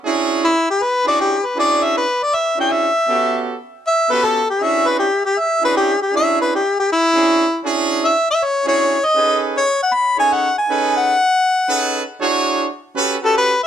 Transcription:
X:1
M:4/4
L:1/8
Q:"Swing" 1/4=158
K:Emix
V:1 name="Harmonica"
z2 E =G B d G B | d e B d e =g e2- | e2 z2 e B A =G | e B =G G e B G G |
e B =G G E4 | z2 e e c c2 ^d- | ^d z c f b g f g- | g f6 z |
z4 z A B e |]
V:2 name="Horn section"
[CDEFG]2 z3 [CDEFG]2 z | [CDEFG]2 z3 [CDEFG]2 z | [B,CF=GA]2 z3 [B,CFGA]2 z | [CDEFG]2 z3 [CDEFG]2 z |
[CDEFG]2 z3 [CDEFG]2 z | [CDEFG]2 z3 [CDEFG]2 z | [C^DGAB]2 z3 [CDGAc]2 z | [C^DGAB]2 z3 [CDGAB]2 z |
[DEFGc]2 z2 [CF=GAB] [CFGAB]2 z |]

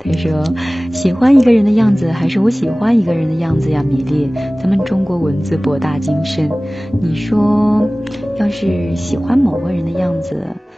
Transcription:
X:1
M:4/4
L:1/8
Q:1/4=70
K:Cphr
V:1 name="Grand piano"
F,, C e c C, C e c | C,, C =e c G,, C e c | B,,, D c d F,, D c d |]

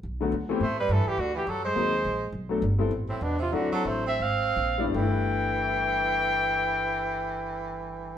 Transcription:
X:1
M:4/4
L:1/16
Q:"Swing" 1/4=190
K:G
V:1 name="Trumpet"
z8 c2 B2 A2 G2 | F2 G2 A2 c8- c2 | z8 z2 C2 D2 =F2 | F2 A2 c2 e2 =f6- f z |
g16- | g16 |]
V:2 name="Grand piano"
z2 [D,F,A,B,F]2 z2 [E,A,B,CG]2 z8 | z8 [_G,_B,C_E_A]2 z6 | z2 [F,A,B,DA]2 z2 [G,B,CEA]2 z8 | [F,CDEA]6 z8 [G,B,DEd]2 |
[G,,G,A,EB]16- | [G,,G,A,EB]16 |]
V:3 name="Tenor saxophone" clef=bass
z8 A,2 G,2 E,2 E,2 | D,2 E,2 F,2 _A,8- A,2 | z8 z2 A,,2 B,,2 C,2 | D,2 F,2 A,2 C2 C6- C z |
E,16- | E,16 |]
V:4 name="Upright bass" clef=bass
B,,,4 D,,4 A,,4 G,,2 z2 | D,,4 F,,4 _E,,4 _B,,,4 | B,,,4 G,,,4 A,,,4 E,,4 | D,,2 z2 A,,,4 _A,,,4 _B,,,4 |
G,,,16- | G,,,16 |]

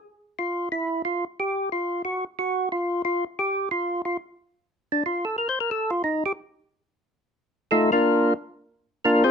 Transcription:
X:1
M:4/4
L:1/8
Q:"Swing" 1/4=180
K:Bb
V:1 name="Tonewheel organ"
z2 F2 =E2 F z | G2 F2 _G z G2 | F2 F z G2 F2 | F z4 D F A |
(3B c B A F E G z2 | z6 [A,EFA] [B,DFB]- | [B,DFB]2 z4 [B,DFB] [CF_Ac] |]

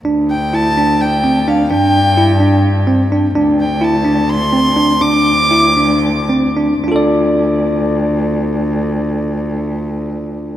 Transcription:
X:1
M:7/8
L:1/8
Q:1/4=122
K:Dm
V:1 name="Violin"
z g a2 g2 f | g4 z3 | z g a2 c'3 | d'4- d' z2 |
z6 z | z6 z |]
V:2 name="Tine electric piano"
D2 E D2 C D | D2 E D2 C D | D2 E D2 C D | D2 E D2 C D |
[DFAd]6- [DFAd]- | [DFAd]6- [DFAd] |]
V:3 name="Cello" clef=bass
D,,6- D,, | G,,6- G,, | D,,6- D,, | D,,6- D,, |
D,,6- D,,- | D,,6- D,, |]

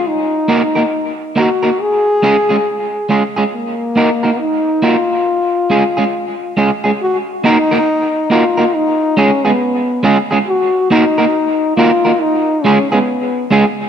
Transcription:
X:1
M:4/4
L:1/16
Q:"Swing 16ths" 1/4=69
K:Ebm
V:1 name="Clean electric guitar"
z2 [B,EGB] [B,EGB] z2 [B,EGB] [B,EGB] z2 [A,DFA] [A,DFA] z2 [A,DFA] [A,DFA] | z2 [B,EGB] [B,EGB] z2 [B,EGB] z3 [A,DFA] [A,DFA] z2 [A,DFA] [A,DFA] | z2 [B,EGB] [B,EGB] z2 [B,EGB] [B,EGB] z2 [A,DFA] [A,DFA] z2 [A,DFA] [A,DFA] | z2 [B,EGB] [B,EGB] z2 [B,EGB] [B,EGB] z2 [A,DFA] [A,DFA] z2 [A,DFA] z |]
V:2 name="Trombone"
E4- E z G2 A6 z2 | B,4 E2 F8 z2 | G2 E4 F2 E2 D C3 z2 | G2 E4 F2 E2 D C3 z2 |]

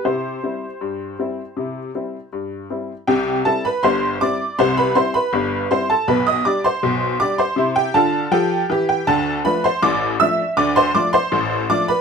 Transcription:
X:1
M:2/4
L:1/16
Q:1/4=80
K:C
V:1 name="Honky-tonk piano"
[Gc]8- | [Gc]4 z4 | [Gg]2 [Aa] [Bb] [cc']2 [dd']2 | [cc'] [Bb] [cc'] [Bb]3 [cc'] [Aa] |
[Bb] [_e_e'] [dd'] [cc']3 [dd'] [cc']- | [cc'] [Gg] [Aa]2 [Gg]3 [Gg] | [Aa]2 [Bb] [cc'] [dd']2 [ee']2 | [dd'] [cc'] [dd'] [cc']3 [dd'] [Bb] |]
V:2 name="Honky-tonk piano" clef=bass
[C,E]2 [G,CE]2 G,,2 [G,CE]2 | [C,E]2 [G,CE]2 G,,2 [G,CE]2 | [C,,C,]2 [G,CE]2 [G,,,G,,]2 [G,CE]2 | [C,,C,]2 [G,CE]2 [G,,,G,,]2 [G,CE]2 |
[B,,,B,,]2 [G,DG]2 [B,,,B,,]2 [G,DG]2 | [C,E]2 [D,F]2 [F,A]2 [E,G]2 | [D,,D,]2 [F,A,D]2 [A,,,A,,]2 [F,A,D]2 | [D,,D,]2 [F,A,D]2 [A,,,A,,]2 [F,A,D]2 |]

